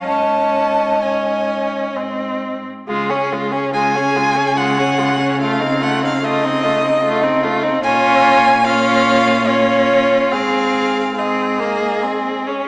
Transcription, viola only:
0.07 1.00 C#4 medium
1.02 1.98 C#4 medium
1.96 2.67 C4 medium
2.87 3.11 G#3 medium
3.10 3.34 C#4 medium
3.33 3.53 G#3 medium
3.51 3.73 C#4 medium
3.73 3.96 G#3 medium
3.95 4.17 C#4 medium
4.15 4.37 G#3 medium
4.36 4.57 C#4 medium
4.57 4.80 G#3 medium
4.78 5.00 C#4 medium
4.99 5.20 G#3 medium
5.19 5.40 C#4 medium
5.41 5.63 A3 medium
5.61 5.83 C4 medium
5.82 6.04 A3 medium
6.02 6.22 C4 medium
6.22 6.46 A3 medium
6.44 6.66 C4 medium
6.64 6.86 A3 medium
6.84 7.03 C4 medium
7.04 7.25 A3 medium
7.23 7.46 C4 medium
7.44 7.65 A3 medium
7.63 7.83 C4 medium
7.83 8.60 C#4 loud
8.65 9.45 C#4 medium
9.47 10.33 C#4 medium
10.31 11.16 C4 medium
11.16 11.61 C4 medium
11.60 12.04 A#3 medium
12.03 12.49 C4 medium
12.47 12.68 C#4 medium

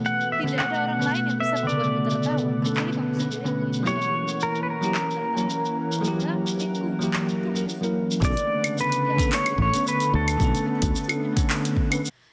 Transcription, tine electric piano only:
0.44 0.58 D3 medium
0.44 0.59 B3 medium
0.44 0.59 C#4 medium
0.44 0.60 A4 medium
0.99 1.08 D3 medium
0.99 1.08 B3 medium
0.99 1.09 C#4 medium
0.99 1.09 B4 medium
1.63 2.59 D3 medium
1.63 2.60 B3 medium
1.68 2.61 C#3 medium
1.68 2.62 A4 medium
2.62 3.14 D3 medium
2.62 3.15 B3 medium
2.62 3.15 C#4 medium
2.62 3.16 A4 medium
3.17 3.26 D3 medium
3.17 3.27 B3 medium
3.17 3.27 C#4 medium
3.17 3.28 B4 medium
3.44 3.82 D3 medium
3.44 3.82 B3 medium
3.44 3.83 C#4 medium
3.44 3.84 B4 medium
3.83 3.94 F#3 medium
3.83 3.95 A#3 medium
3.83 3.95 E4 medium
3.83 3.96 G4 medium
4.81 4.95 F#3 medium
4.81 4.95 A#3 medium
4.81 4.96 E4 medium
4.81 4.97 G4 medium
5.36 5.45 F#3 medium
5.36 5.45 A#3 medium
5.36 5.46 E4 medium
5.36 5.47 A#4 medium
6.01 6.96 F#3 medium
6.01 6.97 A#3 medium
6.05 6.98 E4 medium
6.05 6.99 G4 medium
6.99 7.51 F#3 medium
6.99 7.52 A#3 medium
6.99 7.53 E4 medium
7.03 7.53 G4 medium
7.54 7.63 F#3 medium
7.54 7.63 A#3 medium
7.54 7.64 E4 medium
7.54 7.65 A#4 medium
7.81 8.19 F#3 medium
7.81 8.19 A#3 medium
7.81 8.20 E4 medium
7.81 8.20 A#4 medium
8.20 8.31 D3 medium
8.20 8.32 B3 medium
8.20 8.32 C#4 medium
8.20 8.33 A4 loud
9.17 9.31 D3 medium
9.17 9.31 B3 medium
9.17 9.32 C#4 medium
9.17 9.33 A4 medium
9.72 9.81 D3 medium
9.72 9.82 B3 medium
9.72 9.82 C#4 medium
9.72 9.83 B4 medium
10.37 11.32 D3 medium
10.37 11.33 B3 medium
10.42 11.34 C#4 medium
10.42 11.36 A4 medium
11.36 11.88 D3 medium
11.36 11.88 B3 medium
11.36 11.89 C#4 medium
11.36 11.89 A4 medium
11.90 11.99 D3 medium
11.90 12.00 B3 medium
11.90 12.00 C#4 medium
11.90 12.01 B4 medium

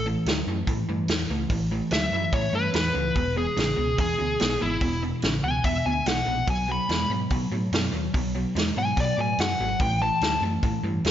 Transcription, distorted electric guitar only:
0.06 0.24 A2 medium
0.06 0.24 E3 medium
0.27 0.45 A2 medium
0.27 0.45 F#3 loud
0.48 0.66 A2 medium
0.48 0.66 E3 medium
0.68 0.86 A2 medium
0.68 0.87 E3 medium
0.89 1.07 A2 medium
0.89 1.07 E3 medium
1.09 1.28 A2 medium
1.09 1.28 E3 medium
1.30 1.49 A2 medium
1.30 1.49 E3 medium
1.51 1.69 A2 medium
1.51 1.69 E3 medium
1.71 1.90 A2 medium
1.71 1.90 E3 medium
1.92 2.11 A2 medium
1.92 2.11 F#3 medium
2.13 2.31 A2 medium
2.13 2.32 E3 medium
2.34 2.52 A2 medium
2.34 2.52 E3 medium
2.53 2.72 A2 medium
2.53 2.73 E3 medium
2.74 2.93 A2 medium
2.74 2.93 E3 medium
2.95 3.14 A2 medium
2.95 3.14 E3 medium
3.16 3.35 E2 medium
3.16 3.35 B2 medium
3.37 3.55 E2 medium
3.37 3.56 B2 medium
3.57 3.76 E2 medium
3.57 3.76 C#3 medium
3.77 3.96 E2 medium
3.77 3.97 B2 medium
3.98 4.17 E2 medium
3.98 4.18 B2 medium
4.19 4.38 E2 medium
4.19 4.38 B2 medium
4.40 4.59 E2 medium
4.40 4.59 B2 medium
4.61 4.80 E2 medium
4.61 4.80 B2 medium
4.81 5.00 E2 medium
4.81 5.01 B2 medium
5.02 5.21 E2 medium
5.02 5.22 B2 medium
5.23 5.42 E2 medium
5.23 5.42 C#3 medium
5.45 5.63 E2 medium
5.45 5.63 B2 medium
5.65 5.84 E2 medium
5.65 5.84 B2 medium
5.86 6.05 E2 medium
5.86 6.05 B2 medium
6.06 6.25 E2 medium
6.06 6.25 B2 medium
6.27 6.45 E2 medium
6.27 6.46 B2 medium
6.48 6.66 B2 medium
6.48 6.67 F#3 medium
6.68 6.87 B2 medium
6.68 6.87 F#3 medium
6.89 7.08 B2 medium
6.89 7.08 G#3 medium
7.10 7.29 B2 medium
7.10 7.29 F#3 medium
7.31 7.49 B2 medium
7.31 7.50 F#3 medium
7.52 7.70 B2 medium
7.52 7.70 F#3 medium
7.73 7.91 B2 medium
7.73 7.91 F#3 medium
7.92 8.11 B2 medium
7.92 8.12 F#3 medium
8.14 8.32 B2 medium
8.14 8.33 F#3 medium
8.35 8.53 B2 medium
8.35 8.54 F#3 medium
8.55 8.74 B2 medium
8.55 8.74 G#3 medium
8.76 8.95 B2 medium
8.76 8.95 F#3 medium
8.97 9.15 B2 medium
8.97 9.16 F#3 medium
9.18 9.37 B2 medium
9.18 9.37 F#3 medium
9.39 9.58 B2 medium
9.39 9.58 F#3 medium
9.61 9.79 B2 medium
9.61 9.79 F#3 medium
9.81 9.99 A2 medium
9.81 9.99 E3 medium
10.02 10.20 A2 medium
10.02 10.20 E3 medium
10.22 10.41 A2 medium
10.22 10.41 F#3 medium
10.42 10.61 A2 medium
10.42 10.61 E3 medium
10.63 10.82 A2 medium
10.63 10.82 E3 medium
10.83 11.02 A2 medium
10.83 11.03 E3 medium
11.05 11.11 A2 medium
11.05 11.11 E3 medium

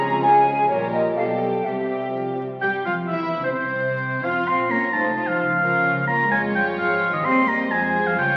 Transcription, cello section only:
0.00 0.67 C#3 medium
0.70 1.13 A#2 soft
1.17 1.64 B2 soft
1.66 2.40 C3 soft
2.62 2.83 G3 soft
2.85 3.08 F3 soft
3.08 3.43 E3 soft
3.43 3.54 C3 soft
3.55 4.23 C3 soft
4.24 4.47 F3 soft
4.47 4.70 C4 medium
4.70 4.78 A#3 soft
4.93 5.27 A3 medium
5.27 5.31 F3 medium
5.38 6.07 F3 medium
6.08 6.31 A#3 medium
6.30 6.54 G#3 medium
6.54 6.78 G3 medium
6.78 7.13 F3 medium
7.12 7.17 D#3 medium
7.24 7.47 C4 medium
7.48 7.71 A#3 medium
7.71 8.05 G#3 medium
8.06 8.18 F3 medium
8.18 8.36 G3 medium

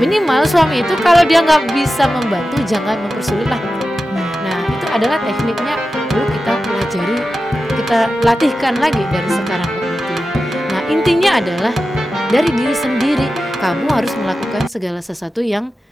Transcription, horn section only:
0.65 0.80 F#3 medium
0.65 0.80 F#4 medium
0.83 0.98 A#3 loud
0.83 0.98 A#4 loud
1.00 1.07 A3 medium
1.00 1.07 A4 medium
1.17 1.49 A3 medium
1.17 1.49 A4 medium
1.53 1.61 G3 medium
1.53 1.61 G4 medium
1.70 2.03 F3 medium
1.70 2.03 F4 medium
2.04 2.12 F3 medium
2.04 2.12 F4 medium
2.23 2.72 E3 medium
2.23 2.72 E4 medium
3.46 3.79 E3 medium
3.46 3.79 E4 medium
3.82 4.15 G3 medium
3.82 4.15 G4 medium
4.17 4.50 E3 medium
4.17 4.50 E4 medium
4.52 4.86 G3 medium
4.52 4.86 G4 medium
4.87 4.95 G3 medium
4.87 4.95 G4 medium
5.05 5.54 G#3 medium
5.05 5.54 G#4 medium
5.60 5.75 G#3 medium
5.60 5.75 G#4 medium
5.77 5.85 C4 medium
5.77 5.85 C5 loud
5.95 6.02 A#3 medium
5.95 6.02 A#4 medium
6.12 6.28 G#3 medium
6.12 6.28 G#4 medium
6.30 6.47 A#3 medium
6.30 6.47 A#4 medium
6.48 6.56 D4 medium
6.48 6.56 D5 loud
6.66 6.98 A#3 medium
6.66 6.98 A#4 medium
7.01 7.17 A#3 medium
7.01 7.17 A#4 medium
7.19 7.36 G3 medium
7.19 7.36 G4 medium
7.36 7.71 A3 medium
7.36 7.71 A4 medium
7.71 8.64 A#3 medium
7.71 8.64 A#4 medium
9.13 9.29 A3 medium
9.13 9.29 A4 medium
9.30 9.38 C4 medium
9.30 9.38 C5 loud
9.50 9.57 A3 medium
9.50 9.57 A4 medium
9.67 9.99 A3 medium
9.67 9.99 A4 medium
10.01 10.17 G3 medium
10.01 10.17 G4 medium
10.18 10.53 F3 medium
10.18 10.53 F4 medium
10.54 10.70 F3 medium
10.54 10.70 F4 medium
10.73 11.21 D3 medium
10.73 11.21 D4 medium
11.96 12.04 A3 medium
11.96 12.04 A4 medium
12.13 12.29 A#3 loud
12.13 12.29 A#4 loud
12.33 12.49 A3 medium
12.33 12.49 A4 medium
12.51 12.82 A3 medium
12.51 12.82 A4 medium
12.85 13.02 G3 medium
12.85 13.02 G4 medium
13.02 13.34 F3 medium
13.02 13.34 F4 medium
13.36 13.53 F3 medium
13.36 13.53 F4 medium
13.55 14.04 C#3 medium
13.55 14.04 C#4 medium

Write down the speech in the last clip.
minimal suami itu kalau dia nggak bisa membantu jangan mempersulit lah gitu. Hmm, nah okay. itu adalah tekniknya perlu kita pelajari, kita latihkan lagi dari hmm. sekarang Mbak Muti ya. Nah intinya adalah dari diri sendiri kamu harus melakukan segala sesuatu yang